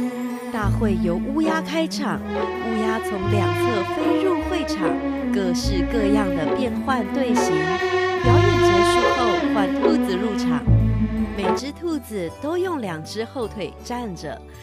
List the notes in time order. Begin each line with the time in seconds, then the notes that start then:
Already playing: B3 F#4 A4 C#5
0.62 A1 A3
1.47 F#3 F#4 A4 C#5
1.92 G#3
2.29 G#4
2.37 F#4 A4 C#5
3.20 G#1 F4
4.02 D#4 F4 B4
4.83 C#4 F4 B4
5.24 B3
5.65 A1 C#4
6.48 A3 F#4 A4 C#5
6.93 B3
7.37 F#4 A4 C#5
8.22 G#1 F4
9.03 G#4 B4 C#5
9.43 C#4
9.83 B3 G#4 B4 C#5
10.66 A1 A3
11.46 F#4 A4 C#5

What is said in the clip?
大会由乌鸦开场，乌鸦从两侧飞入会场，各式各样的变换队形。表演结束后，换兔子入场。每只兔子都用两只后腿站着，